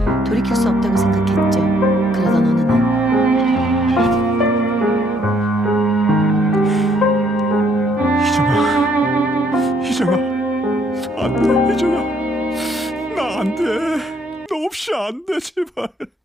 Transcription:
X:1
M:6/8
L:1/8
Q:3/8=44
K:Cm
V:1 name="Cello"
G,6 | C3 B,3 | A,6 | D3 C3 |
E6 |]
V:2 name="Grand piano" clef=bass
C,, B, G,, E c B, | B,,, A, F,, F d A, | A,, A, E, G c A, | F,, A, C, F c A, |
[C,,C,B,Gcg]6 |]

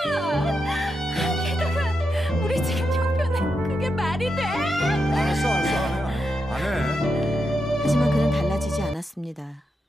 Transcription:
X:1
M:4/4
L:1/16
Q:1/4=107
K:G
V:1 name="Violin"
d3 g3 f4- f e3 d2 | c6 z8 e2 | =f3 g3 g4 z2 c2 c2 | e2 d12 d2 |]
V:2 name="Flute"
z16 | z4 c3 B2 A4 z3 | z16 | z16 |]
V:3 name="Grand piano" clef=bass
[G,,,G,,D,G,B,G]2 [D,,D,G,B,G]6 [E,,E,G,B,G]8 | [E,,E,A,CA]2 [E,,E,A,CA]6 [F,,F,A,DA]8 | [G,,,G,,=F,B,DG]2 [D,,D,F,B,DG]6 [C,,C,E,G,CG]8 | [D,,D,F,A,F]2 [A,,,A,,D,F,A,F]6 [D,,D,F,A,F]8 |]
V:4 name="Double bass" clef=bass
G,,,2 D,,6 E,,8 | E,,2 E,,6 F,,,8 | G,,,2 D,,6 C,,8 | D,,2 A,,,6 D,,8 |]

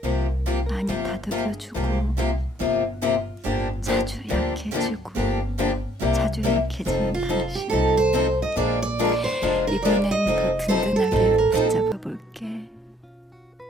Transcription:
X:1
M:4/4
L:1/8
Q:"Swing" 1/4=141
K:Fmix
V:1 name="Steel-string acoustic guitar"
z8 | z8 | z8 | z8 |
z F2 G A c2 e | d d2 c2 B d e- | e2 c A2 B A2 |]
V:2 name="Steel-string acoustic guitar"
[C,F,B,FG] z [C,F,B,FG] z [C,F,B,FG] z [C,F,B,FG] z | [C,F,B,FG] z [C,F,B,FG] z [C,F,B,FG] z [C,F,B,FG] z | [D,F,B,DG] z [D,F,B,DG] z [D,F,B,DG] z [D,F,B,DG] z | [D,F,B,DG] z [D,F,B,DG] z [C,G,B,=EG] z [C,G,B,EG] z |
[F,CEA] z [F,CEA] z [F,CEA] z [F,CEA] z | [F,_A,DFB] z [F,A,DFB] z [F,A,DFB] z [F,A,DFB] z | [F,CEA] z [F,CEA] z [F,CEA] z [F,CEA] z |]
V:3 name="Steel-string acoustic guitar"
[C,F,B,FG] z [C,F,B,FG] z [C,F,B,FG] z [C,F,B,FG] z | [C,F,B,FG] z [C,F,B,FG] z [C,F,B,FG] z [C,F,B,FG] z | [D,F,B,DG] z [D,F,B,DG] z [D,F,B,DG] z [D,F,B,DG] z | [D,F,B,DG] z [D,F,B,DG] z [C,G,B,=EG] z [C,G,B,EG] z |
[F,CEA] z [F,CEA] z [F,CEA] z [F,CEA] z | [D,F,B,D_A] z [D,F,B,DA] z [D,F,B,DA] z [D,F,B,DA] z | [F,CEA] z [F,CEA] z [F,CEA] z [F,CEA] z |]
V:4 name="Upright bass" clef=bass
C,,4 G,,,4 | C,,4 G,,,4 | G,,,4 D,,4 | G,,,4 C,,4 |
F,,,4 C,,4 | B,,,4 F,,,4 | F,,,4 A,,,2 B,,,2 |]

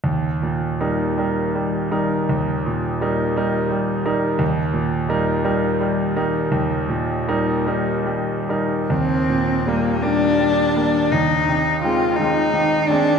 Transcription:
X:1
M:12/8
L:1/8
Q:3/8=55
K:Eb
V:1 name="Cello"
z12 | z12 | C2 B, D3 E2 F E2 D |]
V:2 name="Grand piano" clef=bass
E,, B,, [G,EB] [G,EB] G, [G,EB] E,, B,, [G,EB] [G,EB] G, [G,EB] | E,, B,, [G,EB] [G,EB] G, [G,EB] E,, B,, [G,EB] [G,EB] G, [G,EB] | E,, B,, [G,B,] [G,B,] G, [G,B,] E,, C, [E,A,C] [E,A,C] E, [E,A,C] |]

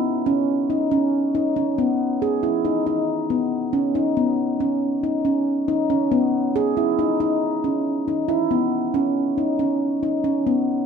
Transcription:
X:1
M:5/4
L:1/8
Q:1/4=138
K:B
V:1 name="Handpan"
B, C2 D C2 D C B,2 | G E D D2 B,2 C D B,- | B, C2 D C2 D C B,2 | G E D D2 C2 D E B,- |
B, C2 D C2 D C B,2 |]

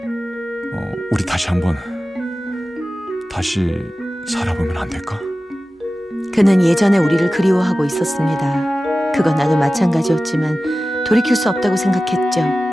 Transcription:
X:1
M:7/8
L:1/8
Q:1/4=99
K:Gb
V:1 name="Clarinet"
B3 B e B d | =B _B A ^F =F ^F =B | B G B G2 G2 | B3 E2 E2 |
D2 C E z B2 | =B3 ^F2 F2 |]
V:2 name="Marimba"
B, B D G D B B, | =B, B, ^D ^F D =B B, | B, B D G D B B, | D B D B B, G D |
D B D B B, G D | ^D =B D B =B, ^F _D |]
V:3 name="French horn"
z6 z | z6 z | z6 z | B,2 A, B,2 D2- |
D E D2 B,2 z | =B,6- B, |]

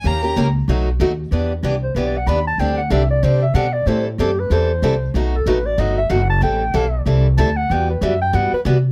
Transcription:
X:1
M:4/4
L:1/8
Q:"Swing" 1/4=188
K:B
V:1 name="Violin"
a2 z6 | [K:Em] z8 | z8 | z8 |
z8 | z8 | z8 |]
V:2 name="Clarinet"
z8 | [K:Em] z3 c (3B d f b a | g f e d c e f d | c E G B c4 |
z A B d ^d e f a | g4 z2 a f | g B e g f B z2 |]
V:3 name="Steel-string acoustic guitar"
[D,A,C=GA] [CGA] [D,A,CGA] z [B,,F,=A,DF] z [B,,F,A,DF] z | [K:Em] [E,B,DG] z [E,B,DG] z [E,B,DG] z [E,B,DG] z | [D,G,CDG] z [D,G,CDG] z [D,G,CDG] z [D,G,CDG] z | [E,G,CEA] z [E,G,CEA] z [E,G,CEA] z [E,G,CEA] z |
[B,,F,A,^DF] z [B,,F,A,DF] z [B,,F,A,DF] z [B,,F,A,DF] z | [E,G,CEA] z [E,G,CEA] z [E,G,CEA] z [E,G,CEA] z | [E,G,B,F] z [E,G,B,F] z [E,G,B,F] z [E,G,B,F] z |]
V:4 name="Upright bass" clef=bass
D,,2 C,,2 B,,,2 D,,2 | [K:Em] E,,2 C,,2 B,,,2 ^D,,2 | D,,2 C,,2 C,2 B,,2 | A,,2 F,,2 E,,2 C,,2 |
B,,,2 A,,,2 G,,,2 F,,,2 | A,,,2 B,,,2 C,,2 D,,2 | E,,2 F,,2 G,, z C,2 |]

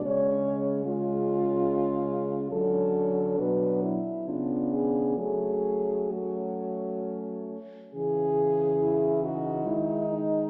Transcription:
X:1
M:3/4
L:1/8
Q:1/4=69
K:F#m
V:1 name="French horn"
c z ^E4 | A2 B E ^E G | G2 F2 z2 | [K:C#m] G3 F E D |]
V:2 name="French horn"
C2 C4 | C2 D z D2 | C2 C3 z | [K:C#m] z2 E D3 |]
V:3 name="French horn" clef=bass
G,2 G,4 | F,2 F, z B,2 | A,2 A,3 z | [K:C#m] E,4 G,2 |]
V:4 name="French horn" clef=bass
C,6 | D,2 B,, z C,2 | F,4- F, z | [K:C#m] C,4 D,2 |]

